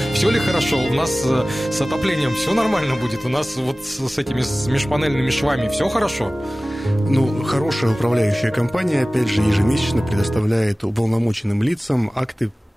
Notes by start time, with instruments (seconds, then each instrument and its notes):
Already playing: harp C#2 F4 C5, violin F5
0.13 harp G#2
0.36 harp C#4
0.61 harp F4
0.84 harp G#4, violin A#4
1.07 harp C5
1.28 harp G#1 C4 D#4 A#4
1.32 harp C5, violin C5
4.26 harp C#2
4.48 harp G#2
4.69 harp D#4
4.92 harp F4
5.14 harp A#4
5.36 harp C#5
5.58 harp D#5
5.79 harp C#5
6.01 harp A#4
6.23 harp F4
6.43 harp D#4
6.63 harp C#4
6.84 harp G#2
7.05 harp D#3
7.27 harp D#4
7.47 harp F#4
7.68 harp A#4
7.90 harp C#5
8.11 harp D#5
8.31 harp C#5
8.52 harp A#4
8.74 harp F#4
8.94 harp D#4
9.16 harp C#4
9.37 harp E2
9.57 harp B2
9.78 harp D#4
9.97 harp E4
10.19 harp G#4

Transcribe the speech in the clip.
Все ли хорошо? У нас э, с отоплением все нормально будет? У нас вот с, с этими с межпанельными швами все хорошо? Ну, хорошая управляющая компания, опять же, ежемесячно предоставляет уполномоченным лицам акты